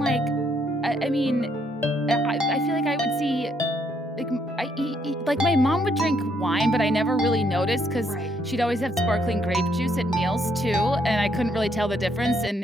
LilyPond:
<<
  \new Staff \with { instrumentName = "Handbells" } { \time 3/4 \key e \phrygian \tempo 4 = 101 f''2 r4 | d''8 f''8 g''4 f''4 | e''2 r4 | g''4 b''4 a''4 |
g''2 r4 | f''4 b''4 a''4 | gis''2~ gis''8 f''8 | }
  \new Staff \with { instrumentName = "Harp" } { \time 3/4 \key e \phrygian r4. c''8 d''16 f''16 a''8 | r2. | r4. e''16 d''16 e''16 gis''16 gis''8 | r2. |
r2. | r2. | r2. | }
  \new Staff \with { instrumentName = "Harp" } { \time 3/4 \key e \phrygian d8 a'8 f'8 a'8 a8 a'8 | d8 f'8 d'8 f'8 b8 f'8 | e8 gis'8 e'8 gis'8 b8 gis'8 | g,8 d'8 a8 d'8 d8 d'8 |
g,8 g'8 e'8 g'8 e8 g'8 | f,8 a8 f8 a8 c8 a8 | e,8 gis8 e8 gis8 b,8 gis8 | }
>>